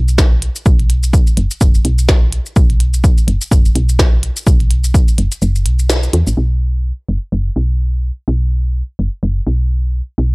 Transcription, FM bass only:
0.00 0.49 B1 medium
0.66 1.21 B1 loud
1.37 1.47 F#1 medium
1.61 1.79 F#1 loud
1.85 2.40 B1 medium
2.56 3.11 B1 loud
3.28 3.37 F#1 medium
3.51 3.69 F#1 loud
3.75 4.30 B1 medium
4.47 5.01 B1 loud
5.18 5.28 F#1 medium
5.42 5.67 F#1 loud
5.66 6.08 B1 loud
6.13 6.23 E2 medium
6.27 6.34 A1 medium
6.37 6.92 B1 medium
7.09 7.18 F#1 medium
7.32 7.50 F#1 medium
7.56 8.11 B1 medium
8.28 8.82 B1 medium
8.99 9.09 F#1 medium
9.23 9.41 F#1 loud
9.47 10.01 B1 medium
10.18 10.35 B1 medium

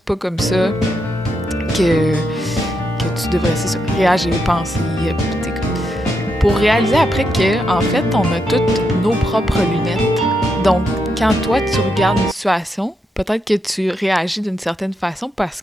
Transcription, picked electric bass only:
0.39 0.57 A#1 medium
0.71 0.80 A#1 medium
0.82 1.01 A1 medium
1.04 1.22 A#1 medium
1.25 1.44 F2 medium
1.47 1.66 D2 medium
1.70 1.88 C2 medium
1.91 2.28 A#1 medium
2.45 2.55 A#1 medium
2.57 2.75 C2 medium
2.79 2.97 A#1 medium
3.00 3.19 A#2 medium
3.23 3.41 D2 medium
3.44 3.63 A#1 medium
3.66 3.85 A1 medium
3.88 4.06 C2 medium
4.21 4.30 C2 medium
4.32 4.50 A#1 medium
4.54 4.72 C2 medium
4.75 4.94 G1 medium
4.97 5.16 D#2 medium
5.19 5.37 D2 medium
5.41 5.60 C2 medium
5.62 5.81 C2 medium
5.95 6.04 C2 medium
6.06 6.24 A#1 medium
6.28 6.46 C2 medium
6.49 6.68 C2 medium
6.72 6.90 A1 medium
6.93 7.12 G1 medium
7.15 7.34 F1 medium
7.37 7.65 A#1 medium
7.69 7.88 C2 medium
8.01 8.20 A#1 medium
8.24 8.42 F2 medium
8.46 8.64 A#1 medium
8.68 8.87 C2 medium
8.90 9.36 A#1 medium
9.44 9.63 C2 medium
9.77 9.96 A#1 medium
9.99 10.17 A#2 medium
10.21 10.39 G2 medium
10.43 10.61 C2 medium
10.64 10.83 D2 medium
11.20 11.38 D2 medium
11.51 11.70 C2 medium
11.73 11.92 G1 medium
11.96 12.14 A#1 medium
12.17 12.31 C2 medium

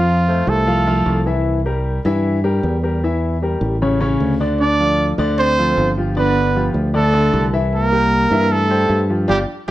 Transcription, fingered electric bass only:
0.00 0.41 F2 medium
0.47 1.02 C2 medium
1.06 1.98 C2 medium
2.05 2.59 G2 medium
2.63 3.55 E2 medium
3.61 4.16 A1 medium
4.20 5.12 D2 medium
5.18 5.73 D2 medium
5.77 6.69 G1 loud
6.74 7.29 D2 medium
7.33 8.25 C2 loud
8.31 8.86 G2 medium
8.89 9.26 G2 medium
9.29 9.44 G1 medium

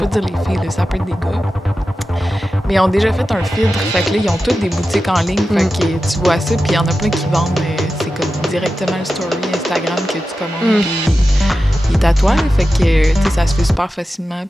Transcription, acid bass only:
0.02 0.07 G1 medium
0.12 0.16 G2 medium
0.23 0.27 G2 medium
0.34 0.43 F2 medium
0.45 0.54 F2 medium
0.56 0.62 G2 medium
0.67 0.71 G2 medium
0.78 0.84 G2 loud
0.89 0.95 G1 medium
0.99 1.03 G2 medium
1.11 1.15 G2 medium
1.21 1.31 F2 medium
1.33 1.42 F2 medium
1.43 1.50 G2 medium
1.55 1.58 G2 medium
1.65 1.72 G2 loud
1.77 1.83 G1 medium
1.87 1.91 G2 medium
1.99 2.02 G2 medium
2.09 2.19 F2 medium
2.21 2.29 F2 medium
2.31 2.37 G2 medium
2.42 2.46 G2 medium
2.53 2.59 G2 loud
2.64 2.70 G1 medium
2.75 2.79 G2 medium
2.86 2.90 G2 medium
2.97 3.06 F2 medium
3.08 3.17 F2 medium
3.19 3.25 G2 medium
3.30 3.33 G2 medium
3.40 3.47 G2 medium
3.52 3.55 G2 medium
3.62 3.72 G2 loud
3.74 3.86 G2 medium
3.84 3.91 A#2 medium
3.96 4.04 G2 medium
4.06 4.12 G2 medium
4.18 4.21 G2 medium
4.28 4.34 G2 loud
4.40 4.45 G1 medium
4.50 4.54 G2 medium
4.61 4.65 G2 medium
4.72 4.81 F2 medium
4.83 4.92 F2 medium
4.94 5.00 G2 medium
5.05 5.09 G2 medium
5.16 5.22 G2 loud
5.27 5.33 G1 medium
5.37 5.41 G2 medium
5.49 5.52 G2 medium
5.59 5.69 F2 medium
5.71 5.79 F2 medium
5.81 5.88 G2 medium
5.93 5.96 G2 medium
6.03 6.10 G2 loud
6.15 6.20 G1 medium
6.25 6.29 G2 medium
6.37 6.40 G2 medium
6.47 6.57 F2 medium
6.58 6.67 F2 medium
6.69 6.75 G2 medium
6.80 6.84 G2 medium
6.91 6.97 G2 loud
7.02 7.08 G1 medium
7.13 7.16 G2 medium
7.24 7.28 G2 medium
7.35 7.44 F2 medium
7.46 7.55 F2 medium
7.56 7.63 G2 medium
7.68 7.71 G2 medium
7.78 7.85 G2 medium
7.90 7.96 G1 medium
8.00 8.04 G2 medium
8.12 8.15 G2 medium
8.22 8.32 F2 medium
8.34 8.42 F2 medium
8.44 8.50 G2 medium
8.56 8.59 G2 medium
8.66 8.72 G2 loud
8.77 8.83 G1 medium
8.88 8.92 G2 medium
8.99 9.03 G2 medium
9.10 9.19 F2 medium
9.21 9.30 F2 medium
9.32 9.38 G2 medium
9.43 9.47 G2 medium
9.53 9.60 G2 loud
9.65 9.71 G1 medium
9.75 9.82 G2 medium
9.87 9.90 G2 medium
9.97 10.04 G2 loud
10.09 10.15 G1 medium
10.19 10.26 G2 medium
10.31 10.34 G2 medium
10.41 10.48 G2 medium
10.53 10.56 G2 medium
10.63 10.69 G2 medium
10.75 10.78 G2 medium
10.85 10.91 G2 medium
10.97 11.00 G2 medium
11.07 11.13 G2 loud
11.18 11.22 G2 medium
11.29 11.38 G1 medium
11.40 11.52 G3 medium
11.51 11.60 G1 medium
11.62 11.74 G2 loud
11.73 11.76 F3 medium
11.84 11.90 A2 medium
11.94 12.01 G2 loud
12.06 12.09 G2 medium
12.16 12.26 G1 medium
12.28 12.40 G3 medium
12.38 12.48 G1 medium
12.50 12.62 G2 loud
12.60 12.64 F3 medium
12.72 12.77 A2 medium
12.82 12.88 G2 loud
12.94 12.97 G2 medium
13.04 13.13 G1 medium
13.15 13.27 G3 medium
13.26 13.35 G1 medium
13.37 13.49 G2 loud
13.48 13.52 F3 medium
13.59 13.65 A2 medium
13.70 13.76 G2 loud

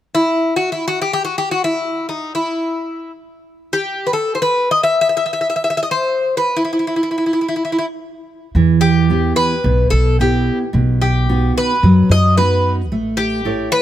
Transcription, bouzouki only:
0.15 0.56 E4 medium
0.56 0.72 F#4 medium
0.72 0.87 E4 medium
0.88 1.01 F#4 medium
1.02 1.12 G4 medium
1.13 1.24 G4 medium
1.25 1.37 F#4 medium
1.38 1.50 G4 medium
1.51 1.64 F#4 medium
1.64 2.08 E4 medium
2.09 2.34 D#4 medium
2.35 3.11 E4 medium
3.73 4.06 G4 medium
4.07 4.13 B4 medium
4.13 4.34 A4 medium
4.35 4.41 C5 medium
4.42 4.71 B4 medium
4.71 4.82 D#5 medium
4.83 5.00 E5 medium
5.01 5.08 E5 medium
5.09 5.16 E5 medium
5.17 5.24 E5 medium
5.26 5.32 E5 medium
5.33 5.40 E5 medium
5.41 5.47 E5 medium
5.50 5.55 E5 medium
5.56 5.62 E5 medium
5.64 5.69 E5 medium
5.70 5.76 E5 medium
5.77 5.82 E5 medium
5.83 5.89 D#5 medium
5.91 6.37 C5 medium
6.37 6.58 B4 medium
6.57 6.63 E4 medium
6.65 6.71 E4 soft
6.73 6.78 E4 soft
6.79 6.86 E4 soft
6.87 6.94 E4 soft
6.96 7.02 E4 soft
7.03 7.09 E4 soft
7.11 7.17 E4 soft
7.18 7.24 E4 soft
7.26 7.32 E4 soft
7.33 7.39 E4 soft
7.41 7.47 E4 soft
7.48 7.55 E4 soft
7.56 7.62 E4 soft
7.65 7.70 E4 soft
7.72 7.77 E4 soft
7.79 7.85 E4 soft
8.81 9.32 G4 medium
9.36 9.87 B4 medium
9.90 10.16 A4 medium
10.21 10.58 G4 medium
11.02 11.52 G4 medium
11.58 12.11 B4 medium
12.11 12.36 D#5 medium
12.38 12.75 B4 medium
13.17 13.68 G4 medium
13.72 13.81 B4 medium

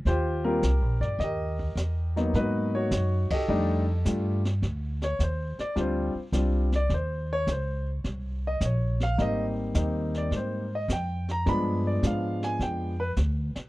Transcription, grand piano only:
0.07 0.43 F4 medium
0.07 0.46 G4 medium
0.07 0.43 C5 medium
0.45 0.61 G3 medium
0.45 0.61 A#3 medium
0.45 0.61 C4 medium
0.45 0.61 F4 medium
0.45 1.17 G4 medium
0.45 1.03 A#4 medium
1.01 1.20 D5 medium
1.20 2.32 G4 medium
1.20 2.32 A#4 soft
1.20 2.12 D#5 medium
2.16 2.88 F#3 medium
2.16 2.88 A#3 medium
2.16 2.88 B3 medium
2.16 2.35 D#4 medium
2.35 3.45 D#4 medium
2.35 2.75 F#4 medium
2.35 2.71 B4 medium
2.75 3.46 F#4 medium
2.75 3.33 C#5 medium
3.31 4.42 G4 medium
3.31 4.42 A4 medium
3.31 4.02 D#5 medium
3.49 3.84 G3 medium
3.49 3.84 A3 medium
3.49 3.84 D4 medium
3.49 3.84 D#4 medium
4.06 4.41 G3 soft
4.06 4.41 A3 soft
4.06 4.41 D4 soft
4.06 4.41 F4 medium
5.04 5.20 C#5 medium
5.23 5.59 C5 medium
5.60 5.77 D5 medium
5.76 6.11 G3 medium
5.76 6.11 C4 medium
5.76 6.12 D4 medium
5.76 6.12 F4 medium
5.81 6.17 C5 medium
6.33 6.68 G3 medium
6.33 6.69 C4 medium
6.33 6.69 D4 medium
6.33 6.69 F4 medium
6.76 6.92 D5 medium
6.94 7.30 C5 medium
7.33 7.49 C#5 loud
7.52 7.88 C5 medium
8.47 8.63 D#5 medium
8.65 9.01 C#5 medium
9.03 9.19 F5 loud
9.18 9.73 G3 soft
9.18 9.73 A#3 soft
9.18 9.74 C4 soft
9.18 9.74 D#4 medium
9.18 9.44 D#5 medium
9.75 10.63 G3 soft
9.75 10.63 A#3 medium
9.75 10.63 C4 soft
9.75 10.63 D#4 medium
10.18 10.33 D5 medium
10.36 10.72 C5 medium
10.75 10.91 D#5 medium
10.93 11.29 G5 medium
11.31 11.47 A#5 medium
11.46 12.01 F3 medium
11.46 12.01 G#3 medium
11.46 12.02 B3 medium
11.46 12.02 D4 medium
11.46 11.85 B5 medium
11.87 12.04 D5 medium
12.04 12.92 F3 medium
12.04 12.92 G#3 soft
12.04 12.92 B3 soft
12.04 12.92 D4 medium
12.04 12.43 F5 medium
12.44 12.61 G#5 medium
12.63 12.99 G5 medium
13.00 13.10 B4 medium

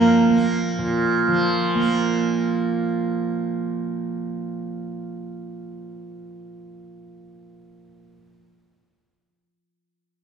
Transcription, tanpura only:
0.00 0.78 A#2 medium
0.00 1.28 F3 medium
0.00 0.30 A#3 medium
0.30 1.75 A#3 medium
0.78 7.93 A#2 medium
1.28 8.28 F3 medium
1.75 7.65 A#3 medium

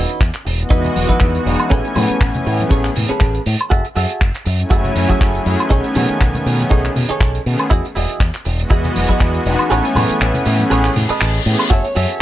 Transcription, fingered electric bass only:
0.21 0.30 E2 loud
0.46 0.63 E1 medium
0.71 0.88 E2 loud
0.96 1.05 E1 medium
1.21 1.38 E2 medium
1.46 1.55 E1 loud
1.72 1.80 A1 loud
1.96 2.05 A2 loud
2.10 muted fingered electric bass stroke soft
2.21 2.30 A1 loud
2.46 2.63 A2 medium
2.71 2.88 A1 loud
2.96 3.05 A2 medium
3.10 muted fingered electric bass stroke soft
3.21 3.38 A1 medium
3.46 3.55 A2 loud
3.72 3.80 F#1 loud
3.96 4.05 F#2 loud
4.21 4.30 F#1 loud
4.46 4.63 F#2 medium
4.71 4.88 F#1 loud
4.96 5.05 F#2 medium
5.21 5.38 F#1 medium
5.46 5.55 F#2 loud
5.71 5.80 B1 loud
5.96 6.05 B2 loud
6.10 muted fingered electric bass stroke soft
6.21 6.30 B1 loud
6.46 6.63 B2 medium
6.71 6.88 B1 medium
6.96 7.05 B2 medium
7.10 muted fingered electric bass stroke soft
7.21 7.38 B1 medium
7.46 7.55 B2 loud
7.71 7.80 E2 loud
7.96 8.05 E1 loud
8.20 8.29 E2 loud
8.46 8.63 E1 medium
8.71 8.88 E2 loud
8.96 9.05 E1 medium
9.21 9.38 E2 medium
9.46 9.55 E1 loud
9.71 9.80 A1 loud
9.96 10.05 A2 loud
10.10 muted fingered electric bass stroke soft
10.21 10.30 A1 loud
10.46 10.63 A2 medium
10.71 10.88 A1 loud
10.96 11.05 A2 medium
11.10 muted fingered electric bass stroke soft
11.21 11.38 A1 medium
11.46 11.55 A2 loud
11.71 11.80 F#1 loud
11.96 12.05 F#2 loud

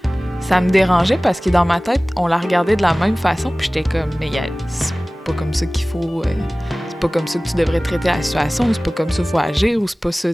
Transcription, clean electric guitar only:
0.52 0.78 C4 medium
0.52 0.78 D4 medium
0.52 0.79 G4 medium
0.52 0.79 A4 medium
1.47 2.25 D#4 medium
1.47 2.26 G4 medium
1.47 2.26 A4 loud
2.42 2.69 D#4 medium
2.42 2.69 G4 medium
2.42 2.70 A4 loud
3.37 3.64 D#4 medium
3.37 3.64 G4 medium
3.37 3.65 A4 medium
4.33 4.59 C4 medium
4.33 4.59 D4 medium
4.33 4.60 G4 medium
4.33 4.60 A4 medium
5.28 6.06 D4 medium
5.28 6.07 F4 medium
5.28 6.07 G4 medium
5.28 5.73 D#5 medium
5.76 6.06 D5 medium
6.08 6.37 D5 medium
6.23 6.49 D4 medium
6.23 6.50 F4 medium
6.23 6.50 G4 medium
6.39 6.69 F5 medium
6.71 7.15 G5 medium
7.17 7.44 D4 medium
7.17 7.45 F4 medium
7.17 7.45 G4 medium
7.17 7.63 A#5 medium
8.13 8.40 C4 medium
8.13 8.40 D4 medium
8.13 8.40 G4 medium
8.13 8.40 A4 medium
9.08 9.67 D#4 medium
9.08 9.67 G4 medium
9.08 9.67 A4 loud

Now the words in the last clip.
ça me dérangeait parce que dans ma tête, on la regardait de la même façon, puis j'étais comme, mais c'est pas comme ça qu'il faut. euh, c'est pas comme ça que tu devrais traiter la situation, ou c'est pas comme ça qu'il faut agir, ou c'est pas ça.